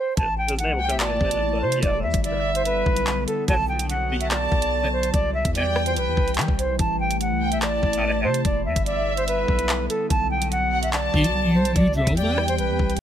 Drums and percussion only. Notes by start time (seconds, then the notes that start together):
0.17 kick, closed hi-hat
0.48 closed hi-hat
0.59 closed hi-hat
0.89 closed hi-hat
1.00 clap, closed hi-hat
1.21 kick
1.31 closed hi-hat
1.72 closed hi-hat
1.83 kick, closed hi-hat
2.14 kick, closed hi-hat
2.24 closed hi-hat
2.55 closed hi-hat
2.65 closed hi-hat
2.86 kick
2.96 closed hi-hat
3.07 clap, closed hi-hat
3.28 closed hi-hat
3.48 kick, closed hi-hat
3.79 closed hi-hat
3.90 closed hi-hat
4.21 closed hi-hat
4.31 clap, closed hi-hat
4.52 kick
4.62 closed hi-hat
5.03 closed hi-hat
5.14 kick, closed hi-hat
5.45 kick, closed hi-hat
5.55 closed hi-hat
5.76 cross-stick
5.86 closed hi-hat
5.96 closed hi-hat
6.17 kick
6.28 closed hi-hat
6.34 clap, closed hi-hat
6.41 closed hi-hat
6.48 kick
6.59 closed hi-hat
6.79 kick, closed hi-hat
7.11 closed hi-hat
7.21 closed hi-hat
7.52 closed hi-hat
7.62 clap, closed hi-hat
7.83 kick
7.93 closed hi-hat
8.34 closed hi-hat
8.45 kick, closed hi-hat
8.76 kick, closed hi-hat
8.86 closed hi-hat
9.17 closed hi-hat
9.28 closed hi-hat
9.48 kick
9.59 closed hi-hat
9.69 clap, closed hi-hat
9.90 closed hi-hat
10.10 kick, closed hi-hat
10.42 closed hi-hat
10.52 closed hi-hat
10.83 closed hi-hat
10.93 clap, closed hi-hat
11.14 kick
11.24 closed hi-hat
11.65 closed hi-hat
11.76 kick, closed hi-hat
12.07 kick, closed hi-hat
12.17 closed hi-hat
12.38 cross-stick
12.48 closed hi-hat
12.58 closed hi-hat
12.79 kick
12.90 closed hi-hat